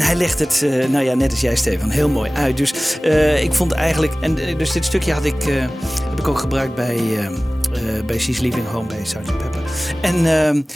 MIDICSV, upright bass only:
0, 0, Header, 1, 2, 480
1, 0, Start_track
1, 0, Key_signature, -1, "minor"
1, 0, Tempo, 769231
1, 35, Time_signature, 4, 2, 24, 8
1, 6521, End_track
2, 0, Start_track
2, 0, Title_t, "Upright bass"
2, 0, Program_c, 0, 32
2, 755, Note_on_c, 0, 36, 90
2, 1591, Note_off_c, 0, 36, 0
2, 1953, Note_on_c, 0, 36, 99
2, 2656, Note_off_c, 0, 36, 0
2, 2675, Note_on_c, 0, 36, 93
2, 3511, Note_off_c, 0, 36, 0
2, 3639, Note_on_c, 0, 36, 91
2, 3854, Note_off_c, 0, 36, 0
2, 4599, Note_on_c, 0, 36, 92
2, 4839, Note_off_c, 0, 36, 0
2, 4843, Note_on_c, 0, 38, 89
2, 5195, Note_off_c, 0, 38, 0
2, 5224, Note_on_c, 0, 40, 80
2, 5779, Note_off_c, 0, 40, 0
2, 5799, Note_on_c, 0, 38, 100
2, 6520, Note_off_c, 0, 38, 0
2, 6521, End_track
0, 0, End_of_file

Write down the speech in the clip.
hij legt het, eh, nou ja, net als jij, Stefan, heel mooi uit. Dus eh, ik vond eigenlijk, en dus dit stukje ik, eh, heb ik ook gebruikt bij. Eh, bij She's Leaving Home bij Sgt. Pepper. En ehm,